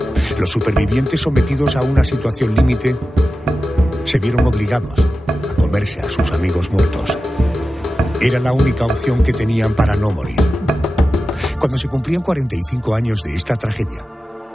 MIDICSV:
0, 0, Header, 1, 4, 480
1, 0, Start_track
1, 0, Tempo, 300903
1, 2179, Time_signature, 12, 3, 24, 8
1, 18316, End_track
2, 0, Start_track
2, 0, Title_t, "Bombo"
2, 17, Note_on_c, 9, 37, 29
2, 177, Note_off_c, 9, 37, 0
2, 262, Note_on_c, 9, 43, 88
2, 421, Note_off_c, 9, 43, 0
2, 1222, Note_on_c, 9, 37, 77
2, 1222, Note_on_c, 9, 43, 71
2, 1381, Note_off_c, 9, 37, 0
2, 1381, Note_off_c, 9, 43, 0
2, 2192, Note_on_c, 9, 43, 77
2, 2351, Note_off_c, 9, 43, 0
2, 2430, Note_on_c, 9, 37, 24
2, 2589, Note_off_c, 9, 37, 0
2, 2673, Note_on_c, 9, 37, 70
2, 2832, Note_off_c, 9, 37, 0
2, 3146, Note_on_c, 9, 43, 77
2, 3306, Note_off_c, 9, 43, 0
2, 3873, Note_on_c, 9, 37, 26
2, 4033, Note_off_c, 9, 37, 0
2, 4118, Note_on_c, 9, 37, 84
2, 4118, Note_on_c, 9, 43, 82
2, 4278, Note_off_c, 9, 37, 0
2, 4278, Note_off_c, 9, 43, 0
2, 4356, Note_on_c, 9, 37, 26
2, 4515, Note_off_c, 9, 37, 0
2, 5064, Note_on_c, 9, 43, 92
2, 5224, Note_off_c, 9, 43, 0
2, 5546, Note_on_c, 9, 37, 74
2, 5705, Note_off_c, 9, 37, 0
2, 5796, Note_on_c, 9, 37, 30
2, 5955, Note_off_c, 9, 37, 0
2, 6028, Note_on_c, 9, 43, 94
2, 6188, Note_off_c, 9, 43, 0
2, 6994, Note_on_c, 9, 37, 88
2, 6994, Note_on_c, 9, 43, 84
2, 7153, Note_off_c, 9, 37, 0
2, 7153, Note_off_c, 9, 43, 0
2, 7954, Note_on_c, 9, 43, 94
2, 8113, Note_off_c, 9, 43, 0
2, 8440, Note_on_c, 9, 37, 74
2, 8599, Note_off_c, 9, 37, 0
2, 8683, Note_on_c, 9, 37, 28
2, 8842, Note_off_c, 9, 37, 0
2, 8919, Note_on_c, 9, 43, 101
2, 9078, Note_off_c, 9, 43, 0
2, 9880, Note_on_c, 9, 37, 85
2, 9880, Note_on_c, 9, 43, 95
2, 10040, Note_off_c, 9, 37, 0
2, 10040, Note_off_c, 9, 43, 0
2, 10835, Note_on_c, 9, 43, 102
2, 10994, Note_off_c, 9, 43, 0
2, 11321, Note_on_c, 9, 37, 89
2, 11481, Note_off_c, 9, 37, 0
2, 11564, Note_on_c, 9, 37, 26
2, 11723, Note_off_c, 9, 37, 0
2, 11800, Note_on_c, 9, 43, 90
2, 11959, Note_off_c, 9, 43, 0
2, 12751, Note_on_c, 9, 37, 86
2, 12751, Note_on_c, 9, 43, 78
2, 12910, Note_off_c, 9, 37, 0
2, 12910, Note_off_c, 9, 43, 0
2, 13711, Note_on_c, 9, 37, 28
2, 13711, Note_on_c, 9, 43, 91
2, 13870, Note_off_c, 9, 37, 0
2, 13870, Note_off_c, 9, 43, 0
2, 14200, Note_on_c, 9, 37, 75
2, 14360, Note_off_c, 9, 37, 0
2, 14671, Note_on_c, 9, 43, 93
2, 14830, Note_off_c, 9, 43, 0
2, 14917, Note_on_c, 9, 37, 28
2, 15077, Note_off_c, 9, 37, 0
2, 15628, Note_on_c, 9, 37, 73
2, 15628, Note_on_c, 9, 43, 85
2, 15788, Note_off_c, 9, 37, 0
2, 15788, Note_off_c, 9, 43, 0
2, 16577, Note_on_c, 9, 43, 99
2, 16737, Note_off_c, 9, 43, 0
2, 17062, Note_on_c, 9, 37, 90
2, 17221, Note_off_c, 9, 37, 0
2, 17298, Note_on_c, 9, 37, 29
2, 17458, Note_off_c, 9, 37, 0
2, 17531, Note_on_c, 9, 43, 104
2, 17690, Note_off_c, 9, 43, 0
2, 18316, End_track
3, 0, Start_track
3, 0, Title_t, "Djembe"
3, 980, Note_on_c, 9, 62, 47
3, 1140, Note_off_c, 9, 62, 0
3, 1214, Note_on_c, 9, 63, 74
3, 1214, Note_on_c, 9, 64, 68
3, 1373, Note_off_c, 9, 63, 0
3, 1373, Note_off_c, 9, 64, 0
3, 1465, Note_on_c, 9, 62, 19
3, 1624, Note_off_c, 9, 62, 0
3, 1698, Note_on_c, 9, 62, 21
3, 1857, Note_off_c, 9, 62, 0
3, 1950, Note_on_c, 9, 62, 19
3, 2109, Note_off_c, 9, 62, 0
3, 2186, Note_on_c, 9, 64, 59
3, 2346, Note_off_c, 9, 64, 0
3, 2424, Note_on_c, 9, 62, 54
3, 2584, Note_off_c, 9, 62, 0
3, 2667, Note_on_c, 9, 63, 57
3, 2827, Note_off_c, 9, 63, 0
3, 2907, Note_on_c, 9, 62, 21
3, 3067, Note_off_c, 9, 62, 0
3, 3143, Note_on_c, 9, 62, 21
3, 3143, Note_on_c, 9, 64, 69
3, 3303, Note_off_c, 9, 62, 0
3, 3303, Note_off_c, 9, 64, 0
3, 3389, Note_on_c, 9, 62, 23
3, 3548, Note_off_c, 9, 62, 0
3, 3638, Note_on_c, 9, 62, 20
3, 3797, Note_off_c, 9, 62, 0
3, 3875, Note_on_c, 9, 62, 46
3, 4035, Note_off_c, 9, 62, 0
3, 4121, Note_on_c, 9, 62, 21
3, 4121, Note_on_c, 9, 63, 76
3, 4121, Note_on_c, 9, 64, 67
3, 4281, Note_off_c, 9, 62, 0
3, 4281, Note_off_c, 9, 63, 0
3, 4281, Note_off_c, 9, 64, 0
3, 4366, Note_on_c, 9, 62, 23
3, 4525, Note_off_c, 9, 62, 0
3, 5084, Note_on_c, 9, 64, 71
3, 5244, Note_off_c, 9, 64, 0
3, 5320, Note_on_c, 9, 62, 48
3, 5480, Note_off_c, 9, 62, 0
3, 5559, Note_on_c, 9, 63, 60
3, 5719, Note_off_c, 9, 63, 0
3, 6049, Note_on_c, 9, 64, 69
3, 6208, Note_off_c, 9, 64, 0
3, 6763, Note_on_c, 9, 62, 45
3, 6923, Note_off_c, 9, 62, 0
3, 7001, Note_on_c, 9, 63, 71
3, 7001, Note_on_c, 9, 64, 70
3, 7160, Note_off_c, 9, 63, 0
3, 7160, Note_off_c, 9, 64, 0
3, 7247, Note_on_c, 9, 62, 20
3, 7407, Note_off_c, 9, 62, 0
3, 7725, Note_on_c, 9, 62, 19
3, 7885, Note_off_c, 9, 62, 0
3, 7958, Note_on_c, 9, 64, 63
3, 8118, Note_off_c, 9, 64, 0
3, 8203, Note_on_c, 9, 62, 49
3, 8363, Note_off_c, 9, 62, 0
3, 8447, Note_on_c, 9, 63, 59
3, 8606, Note_off_c, 9, 63, 0
3, 8935, Note_on_c, 9, 64, 68
3, 9095, Note_off_c, 9, 64, 0
3, 9646, Note_on_c, 9, 62, 51
3, 9805, Note_off_c, 9, 62, 0
3, 9896, Note_on_c, 9, 63, 77
3, 9896, Note_on_c, 9, 64, 71
3, 10055, Note_off_c, 9, 63, 0
3, 10055, Note_off_c, 9, 64, 0
3, 10132, Note_on_c, 9, 62, 22
3, 10292, Note_off_c, 9, 62, 0
3, 10378, Note_on_c, 9, 62, 22
3, 10538, Note_off_c, 9, 62, 0
3, 10610, Note_on_c, 9, 62, 21
3, 10770, Note_off_c, 9, 62, 0
3, 10849, Note_on_c, 9, 64, 69
3, 11009, Note_off_c, 9, 64, 0
3, 11074, Note_on_c, 9, 62, 57
3, 11234, Note_off_c, 9, 62, 0
3, 11318, Note_on_c, 9, 63, 71
3, 11477, Note_off_c, 9, 63, 0
3, 11803, Note_on_c, 9, 64, 69
3, 11962, Note_off_c, 9, 64, 0
3, 12518, Note_on_c, 9, 62, 52
3, 12678, Note_off_c, 9, 62, 0
3, 12765, Note_on_c, 9, 63, 72
3, 12765, Note_on_c, 9, 64, 76
3, 12924, Note_off_c, 9, 63, 0
3, 12924, Note_off_c, 9, 64, 0
3, 13001, Note_on_c, 9, 62, 23
3, 13160, Note_off_c, 9, 62, 0
3, 13243, Note_on_c, 9, 62, 23
3, 13402, Note_off_c, 9, 62, 0
3, 13486, Note_on_c, 9, 62, 18
3, 13646, Note_off_c, 9, 62, 0
3, 13725, Note_on_c, 9, 64, 62
3, 13884, Note_off_c, 9, 64, 0
3, 14190, Note_on_c, 9, 63, 60
3, 14350, Note_off_c, 9, 63, 0
3, 14667, Note_on_c, 9, 64, 76
3, 14826, Note_off_c, 9, 64, 0
3, 14919, Note_on_c, 9, 62, 22
3, 15078, Note_off_c, 9, 62, 0
3, 15393, Note_on_c, 9, 64, 38
3, 15553, Note_off_c, 9, 64, 0
3, 15631, Note_on_c, 9, 64, 42
3, 15790, Note_off_c, 9, 64, 0
3, 15875, Note_on_c, 9, 64, 51
3, 16034, Note_off_c, 9, 64, 0
3, 16107, Note_on_c, 9, 62, 57
3, 16267, Note_off_c, 9, 62, 0
3, 16354, Note_on_c, 9, 62, 55
3, 16514, Note_off_c, 9, 62, 0
3, 16559, Note_on_c, 9, 62, 105
3, 16580, Note_on_c, 9, 64, 66
3, 16719, Note_off_c, 9, 62, 0
3, 16740, Note_off_c, 9, 64, 0
3, 16804, Note_on_c, 9, 63, 78
3, 16822, Note_on_c, 9, 62, 54
3, 16963, Note_off_c, 9, 63, 0
3, 16981, Note_off_c, 9, 62, 0
3, 17042, Note_on_c, 9, 62, 73
3, 17057, Note_on_c, 9, 63, 66
3, 17202, Note_off_c, 9, 62, 0
3, 17217, Note_off_c, 9, 63, 0
3, 17293, Note_on_c, 9, 62, 80
3, 17453, Note_off_c, 9, 62, 0
3, 17520, Note_on_c, 9, 62, 95
3, 17535, Note_on_c, 9, 64, 69
3, 17680, Note_off_c, 9, 62, 0
3, 17695, Note_off_c, 9, 64, 0
3, 17766, Note_on_c, 9, 63, 92
3, 17926, Note_off_c, 9, 63, 0
3, 18005, Note_on_c, 9, 62, 78
3, 18165, Note_off_c, 9, 62, 0
3, 18248, Note_on_c, 9, 62, 73
3, 18316, Note_off_c, 9, 62, 0
3, 18316, End_track
4, 0, Start_track
4, 0, Title_t, "Drums"
4, 10, Note_on_c, 9, 56, 52
4, 170, Note_off_c, 9, 56, 0
4, 257, Note_on_c, 9, 63, 17
4, 257, Note_on_c, 9, 64, 57
4, 416, Note_off_c, 9, 63, 0
4, 416, Note_off_c, 9, 64, 0
4, 487, Note_on_c, 9, 63, 46
4, 490, Note_on_c, 9, 56, 49
4, 646, Note_off_c, 9, 63, 0
4, 650, Note_off_c, 9, 56, 0
4, 973, Note_on_c, 9, 56, 56
4, 1133, Note_off_c, 9, 56, 0
4, 1214, Note_on_c, 9, 63, 61
4, 1374, Note_off_c, 9, 63, 0
4, 1465, Note_on_c, 9, 56, 52
4, 1624, Note_off_c, 9, 56, 0
4, 1694, Note_on_c, 9, 56, 46
4, 1853, Note_off_c, 9, 56, 0
4, 1939, Note_on_c, 9, 63, 47
4, 2098, Note_off_c, 9, 63, 0
4, 2161, Note_on_c, 9, 64, 62
4, 2174, Note_on_c, 9, 56, 58
4, 2320, Note_off_c, 9, 64, 0
4, 2334, Note_off_c, 9, 56, 0
4, 2408, Note_on_c, 9, 63, 19
4, 2568, Note_off_c, 9, 63, 0
4, 2652, Note_on_c, 9, 56, 43
4, 2658, Note_on_c, 9, 63, 66
4, 2812, Note_off_c, 9, 56, 0
4, 2817, Note_off_c, 9, 63, 0
4, 2897, Note_on_c, 9, 56, 53
4, 3056, Note_off_c, 9, 56, 0
4, 3132, Note_on_c, 9, 64, 64
4, 3291, Note_off_c, 9, 64, 0
4, 3374, Note_on_c, 9, 63, 44
4, 3378, Note_on_c, 9, 56, 50
4, 3533, Note_off_c, 9, 63, 0
4, 3537, Note_off_c, 9, 56, 0
4, 3853, Note_on_c, 9, 56, 46
4, 4012, Note_off_c, 9, 56, 0
4, 4106, Note_on_c, 9, 63, 68
4, 4106, Note_on_c, 9, 64, 68
4, 4266, Note_off_c, 9, 63, 0
4, 4266, Note_off_c, 9, 64, 0
4, 4342, Note_on_c, 9, 56, 47
4, 4502, Note_off_c, 9, 56, 0
4, 4576, Note_on_c, 9, 56, 45
4, 4735, Note_off_c, 9, 56, 0
4, 4816, Note_on_c, 9, 63, 55
4, 4976, Note_off_c, 9, 63, 0
4, 5049, Note_on_c, 9, 64, 70
4, 5070, Note_on_c, 9, 56, 53
4, 5208, Note_off_c, 9, 64, 0
4, 5230, Note_off_c, 9, 56, 0
4, 5532, Note_on_c, 9, 63, 72
4, 5556, Note_on_c, 9, 56, 37
4, 5692, Note_off_c, 9, 63, 0
4, 5715, Note_off_c, 9, 56, 0
4, 5793, Note_on_c, 9, 56, 52
4, 5952, Note_off_c, 9, 56, 0
4, 6034, Note_on_c, 9, 63, 21
4, 6034, Note_on_c, 9, 64, 69
4, 6194, Note_off_c, 9, 63, 0
4, 6194, Note_off_c, 9, 64, 0
4, 6261, Note_on_c, 9, 56, 44
4, 6281, Note_on_c, 9, 63, 51
4, 6421, Note_off_c, 9, 56, 0
4, 6441, Note_off_c, 9, 63, 0
4, 6745, Note_on_c, 9, 56, 48
4, 6904, Note_off_c, 9, 56, 0
4, 6992, Note_on_c, 9, 63, 72
4, 6992, Note_on_c, 9, 64, 75
4, 7151, Note_off_c, 9, 63, 0
4, 7151, Note_off_c, 9, 64, 0
4, 7227, Note_on_c, 9, 56, 48
4, 7386, Note_off_c, 9, 56, 0
4, 7462, Note_on_c, 9, 56, 41
4, 7622, Note_off_c, 9, 56, 0
4, 7708, Note_on_c, 9, 63, 53
4, 7867, Note_off_c, 9, 63, 0
4, 7941, Note_on_c, 9, 64, 79
4, 7944, Note_on_c, 9, 56, 54
4, 8101, Note_off_c, 9, 64, 0
4, 8104, Note_off_c, 9, 56, 0
4, 8417, Note_on_c, 9, 63, 73
4, 8435, Note_on_c, 9, 56, 43
4, 8576, Note_off_c, 9, 63, 0
4, 8595, Note_off_c, 9, 56, 0
4, 8669, Note_on_c, 9, 56, 51
4, 8828, Note_off_c, 9, 56, 0
4, 8902, Note_on_c, 9, 63, 22
4, 8902, Note_on_c, 9, 64, 74
4, 9062, Note_off_c, 9, 63, 0
4, 9062, Note_off_c, 9, 64, 0
4, 9142, Note_on_c, 9, 63, 52
4, 9154, Note_on_c, 9, 56, 41
4, 9302, Note_off_c, 9, 63, 0
4, 9313, Note_off_c, 9, 56, 0
4, 9625, Note_on_c, 9, 56, 51
4, 9784, Note_off_c, 9, 56, 0
4, 9868, Note_on_c, 9, 63, 71
4, 9868, Note_on_c, 9, 64, 66
4, 10027, Note_off_c, 9, 63, 0
4, 10027, Note_off_c, 9, 64, 0
4, 10109, Note_on_c, 9, 56, 50
4, 10268, Note_off_c, 9, 56, 0
4, 10354, Note_on_c, 9, 56, 46
4, 10513, Note_off_c, 9, 56, 0
4, 10584, Note_on_c, 9, 63, 49
4, 10743, Note_off_c, 9, 63, 0
4, 10829, Note_on_c, 9, 56, 67
4, 10831, Note_on_c, 9, 64, 63
4, 10988, Note_off_c, 9, 56, 0
4, 10991, Note_off_c, 9, 64, 0
4, 11307, Note_on_c, 9, 63, 66
4, 11310, Note_on_c, 9, 56, 45
4, 11467, Note_off_c, 9, 63, 0
4, 11469, Note_off_c, 9, 56, 0
4, 11555, Note_on_c, 9, 56, 49
4, 11714, Note_off_c, 9, 56, 0
4, 11782, Note_on_c, 9, 63, 18
4, 11782, Note_on_c, 9, 64, 57
4, 11942, Note_off_c, 9, 63, 0
4, 11942, Note_off_c, 9, 64, 0
4, 12024, Note_on_c, 9, 63, 47
4, 12036, Note_on_c, 9, 56, 46
4, 12184, Note_off_c, 9, 63, 0
4, 12196, Note_off_c, 9, 56, 0
4, 12513, Note_on_c, 9, 56, 53
4, 12672, Note_off_c, 9, 56, 0
4, 12750, Note_on_c, 9, 63, 60
4, 12750, Note_on_c, 9, 64, 66
4, 12910, Note_off_c, 9, 63, 0
4, 12910, Note_off_c, 9, 64, 0
4, 12999, Note_on_c, 9, 56, 59
4, 13158, Note_off_c, 9, 56, 0
4, 13235, Note_on_c, 9, 56, 49
4, 13394, Note_off_c, 9, 56, 0
4, 13480, Note_on_c, 9, 63, 49
4, 13639, Note_off_c, 9, 63, 0
4, 13708, Note_on_c, 9, 56, 67
4, 13729, Note_on_c, 9, 64, 62
4, 13867, Note_off_c, 9, 56, 0
4, 13889, Note_off_c, 9, 64, 0
4, 13968, Note_on_c, 9, 63, 17
4, 14128, Note_off_c, 9, 63, 0
4, 14177, Note_on_c, 9, 56, 48
4, 14337, Note_off_c, 9, 56, 0
4, 14418, Note_on_c, 9, 56, 53
4, 14577, Note_off_c, 9, 56, 0
4, 14672, Note_on_c, 9, 64, 60
4, 14832, Note_off_c, 9, 64, 0
4, 14897, Note_on_c, 9, 56, 47
4, 14907, Note_on_c, 9, 63, 48
4, 15057, Note_off_c, 9, 56, 0
4, 15067, Note_off_c, 9, 63, 0
4, 15376, Note_on_c, 9, 56, 51
4, 15536, Note_off_c, 9, 56, 0
4, 15612, Note_on_c, 9, 63, 65
4, 15612, Note_on_c, 9, 64, 66
4, 15772, Note_off_c, 9, 63, 0
4, 15772, Note_off_c, 9, 64, 0
4, 15849, Note_on_c, 9, 56, 50
4, 16008, Note_off_c, 9, 56, 0
4, 16335, Note_on_c, 9, 63, 59
4, 16495, Note_off_c, 9, 63, 0
4, 16567, Note_on_c, 9, 56, 64
4, 16571, Note_on_c, 9, 64, 85
4, 16727, Note_off_c, 9, 56, 0
4, 16730, Note_off_c, 9, 64, 0
4, 17042, Note_on_c, 9, 63, 79
4, 17049, Note_on_c, 9, 56, 45
4, 17202, Note_off_c, 9, 63, 0
4, 17209, Note_off_c, 9, 56, 0
4, 17290, Note_on_c, 9, 56, 47
4, 17450, Note_off_c, 9, 56, 0
4, 17518, Note_on_c, 9, 63, 24
4, 17518, Note_on_c, 9, 64, 76
4, 17678, Note_off_c, 9, 63, 0
4, 17678, Note_off_c, 9, 64, 0
4, 17767, Note_on_c, 9, 56, 49
4, 17768, Note_on_c, 9, 63, 62
4, 17927, Note_off_c, 9, 56, 0
4, 17928, Note_off_c, 9, 63, 0
4, 18241, Note_on_c, 9, 56, 47
4, 18316, Note_off_c, 9, 56, 0
4, 18316, End_track
0, 0, End_of_file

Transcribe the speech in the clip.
Los supervivientes sometidos a una situación límite se vieron obligados a comerse a sus amigos muertos. Era la única opción que tenían para no morir. Cuando se cumplían 45 años de esta tragedia,